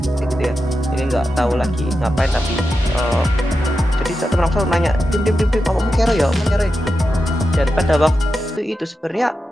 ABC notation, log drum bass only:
X:1
M:4/4
L:1/16
Q:1/4=112
K:Ebphr
V:1 name="Log drum bass" clef=bass
z16 | E,,3 E,,2 B,,,2 E,,2 z D,,2 z4 | ^D,,3 D,,2 _D,,2 ^D,,2 z ^A,,,4 D,,2 | =E,,3 E,,2 ^D,,2 E,,2 z D,,2 z4 |]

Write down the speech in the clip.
kayak gitu ya ini nggak tahu lagi ngapain tapi uh, jadi teman aku selalu nanya dim dim dim dim mau kero ya mau kero ya gitu. Dan pada waktu itu sebenarnya